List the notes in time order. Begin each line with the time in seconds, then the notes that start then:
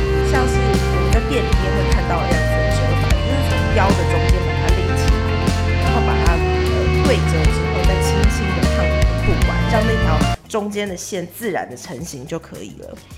Already playing: C2 C3 D#3 A#3 C4 G4 C5 G5
0.14 C4
0.34 A#3 C4 G4, ride
0.54 C2 G4
0.73 C2 D#3 A#3 C4 G4, snare, ride, tambourine
0.94 G4
1.13 A#3 C4 G4 A4, kick, ride
1.17 A#3
1.33 G4
1.52 C2 C3 D#3 A#3 C4 G4 A#4, kick, ride
1.72 C4
1.91 A#3 C4 G4 C5, kick, ride
2.12 G4
2.31 A#1 D#3 A#3 C4 D#5, snare, ride, tambourine
2.35 G4
2.51 G4
2.70 G1 A#3 C4 G4, ride
2.91 G4
3.09 F1 F2 C3 D#3 A3 C4 F4 D5 F5 A5, kick, ride
3.31 C4
3.49 D#3 A3 C4 F4 C5, ride
3.70 F1 F4
3.88 F1 D#3 C4 A#4, snare, ride, tambourine
3.93 F4
4.10 F4
4.29 D#3 C4 F4, kick, ride
4.49 F4
4.69 F1 F2 C3 D#3 A3 C4 F4 A4, kick, ride
4.88 C4
5.08 D#3 A3 C4 F4, kick, ride
5.28 F4
5.46 F1 D#3 A3 C4 F4, snare, ride, tambourine
5.68 F4
5.85 D2 A3 C4 F4 G4, ride
6.07 F4
6.25 D#2 D#3 A#3 C4 F#4 F#5, kick, ride
6.47 C4
6.64 A#3 C4 F#4, ride
6.86 D#2 F#4
7.04 D#2 D#3 A#3 C4 F#4, snare, ride, tambourine
7.26 F#4
7.43 A#3 C4 F#4 A4, kick, ride
7.66 F#4
7.83 D#2 D#3 A#3 C4 F#4 A#4, kick, ride
8.05 C4
8.22 A#3 C4 F#4 C5, kick, ride
8.43 F#4
8.63 D2 A#3 C4 F#4 D#5, snare, ride, tambourine
8.83 F#4
9.02 A1 A#3 C4 F#4, kick, ride
9.23 F#4
9.41 A#1 A#2 F3 A3 D4 F4 A4 C5 F5 D6, kick, ride
9.61 D4
9.76 D#5
9.81 A3 D4 F4 D5, ride
10.00 A#1 F4
10.20 A#1 F3 A3 D4 F4 F5, snare, ride, tambourine